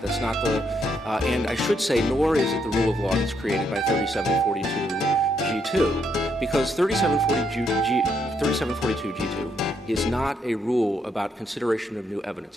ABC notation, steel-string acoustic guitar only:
X:1
M:3/4
L:1/16
Q:"Swing" 1/4=158
K:Ddor
V:1 name="Steel-string acoustic guitar"
[D,F,B,DG]2 z2 [D,F,B,DG] z3 [D,F,B,DG] z3 | [D,F,CDA]2 z2 [D,F,CDA] z3 [D,F,B,DG] z3 | [C,G,_B,EG]2 z2 [C,G,B,EG] z3 [C,G,B,EG] z3 | [^C,E,^A,^CG]2 z2 [C,E,A,CG] z3 [C,E,A,CG] z3 |
[D,F,B,DG]2 z2 [D,F,B,DG] z3 [D,F,B,DG] z3 | [E,^B,D^G]2 z2 [E,B,DG] z3 [E,B,DG] z3 | [E,G,CEA]2 z2 [E,G,CEA] z3 [E,G,CEA] z3 | [D,A,C^FA]2 z2 [D,A,CFA] z3 [D,A,CFA] z3 |
[D,F,B,DG]2 z2 [D,F,B,DG] z3 [E,^B,D^G] z3 |]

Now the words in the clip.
That's not the, uh, and I should say, nor is it the rule of law that's created by 3742 G2, because 3740 G, 3742G2 is not a rule about consideration of new evidence.